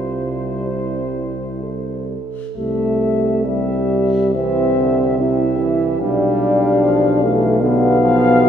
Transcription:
0.00 2.18 C2 soft
0.00 2.18 C3 soft
0.00 2.18 G3 soft
0.00 0.62 F4 soft
0.00 2.11 C5 soft
0.66 1.62 E4 soft
1.61 2.57 A4 soft
2.57 5.97 C2 medium
2.57 3.46 A3 medium
2.57 3.39 G4 medium
2.57 3.39 E5 medium
3.44 4.34 G3 medium
3.44 4.32 G4 medium
3.44 4.32 E5 medium
4.34 4.79 E3 medium
4.34 5.22 C4 loud
4.34 5.18 G4 medium
4.34 5.17 E5 medium
4.78 5.20 D3 medium
5.18 5.62 C3 medium
5.18 6.01 E4 medium
5.18 6.00 G4 medium
5.18 5.99 E5 medium
5.60 6.02 E3 medium
6.00 8.48 B1 medium
6.00 6.83 G3 medium
6.00 7.24 D4 medium
6.00 7.46 G4 medium
6.00 7.58 F5 medium
6.82 7.21 F3 medium
7.22 7.62 E3 medium
7.22 7.63 A3 medium
7.61 8.00 D3 medium
7.61 8.48 B3 medium
7.61 8.48 G4 medium
7.61 8.48 F5 medium
8.01 8.43 F3 medium
8.41 8.48 E3 medium

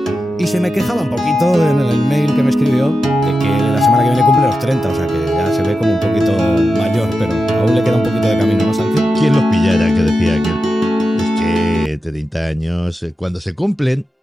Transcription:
0.00 0.13 C#4 medium
0.00 0.14 F#4 medium
0.00 0.14 A4 medium
0.06 3.03 G#2 medium
0.43 1.90 D#4 medium
0.80 2.27 B3 medium
1.17 3.77 G#4 medium
1.54 5.04 G#3 medium
1.91 2.65 D#4 medium
2.28 3.10 B3 medium
2.66 3.11 D#4 medium
3.03 4.50 C#3 medium
3.22 3.59 E4 medium
3.41 4.90 C#4 medium
3.59 3.96 E4 medium
3.77 4.14 G#4 medium
3.96 4.33 E4 medium
4.15 5.26 G#4 medium
4.34 4.70 E4 medium
4.52 5.71 C#3 medium
4.71 5.08 E4 medium
4.90 6.38 C#4 medium
5.09 5.46 E4 medium
5.27 5.71 G#4 medium
5.46 5.82 E4 medium
5.65 6.00 A2 medium
5.83 6.19 E4 medium
6.02 7.47 A2 medium
6.20 6.56 E4 medium
6.39 7.85 C#4 medium
6.57 6.93 E4 medium
6.75 7.11 A4 medium
6.94 7.29 E4 medium
7.12 8.22 A4 medium
7.31 7.66 E4 medium
7.48 8.67 A2 medium
7.67 8.03 E4 medium
7.86 9.33 C#4 medium
8.05 8.40 E4 medium
8.23 9.71 A4 medium
8.41 8.67 E4 medium
8.60 8.95 A3 medium
8.78 9.14 F#4 medium
8.97 10.43 A3 medium
9.15 9.51 F#4 medium
9.34 10.81 C#4 medium
9.53 9.88 F#4 medium
9.71 10.07 A4 medium
9.89 10.25 F#4 medium
10.08 11.18 A4 medium
10.26 10.62 F#4 medium
10.44 11.86 A3 medium
10.63 10.99 F#4 medium
10.82 11.86 C#4 medium
11.00 11.36 F#4 medium
11.19 11.55 A4 medium
11.38 11.73 F#4 medium
11.56 11.86 A4 medium
11.75 11.86 F#4 medium

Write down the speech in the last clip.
y se me quejaba un poquito en el mail que me escribió de que la semana que viene cumple los 30, o sea que ya se ve como un poquito mayor, pero aún le queda un poquito de camino, ¿no, Santi? ¿Quién los pillara? Que decía aquel. Es que 30 años, eh, cuando se cumplen